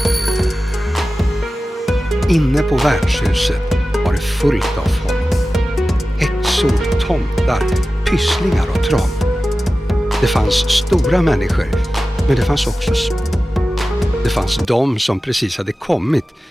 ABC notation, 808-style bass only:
X:1
M:4/4
L:1/16
Q:1/4=131
K:G#m
V:1 name="808-style bass" clef=bass
G,,,3 G,,,4 D,,3/2 G,,,3/2 G,,,2 z4 | G,,,2 B,,, G,,,6- G,,, G,,,2 G,,,3 F,,, | G,,,3 G,,,6- G,,, G,,,3 D,, G,,,2 | G,,,2 D,, G,,,4- G,,, B,,,2 G,,,2 G,,,4 |
G,,,3 G,,,4 D,,3/2 G,,,3/2 G,,,2 G,,,2 G,,,2 | G,,,3 B,,, G,,,2 G,,,4 G,,,4- G,,, G,,,- | G,,,4 G,,,2 G,,,4 G,,,2 G,,,2 F,,,2 | G,,,3 D,, G,,,2 G,,,3 B,,, G,,,4- G,,, D,, |]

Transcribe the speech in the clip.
Inne på värdshuset var det fullt av folk. Häxor, tomtar, pysslingar och troll. Det fanns stora människor, men det fanns också små. Det fanns de som precis hade kommit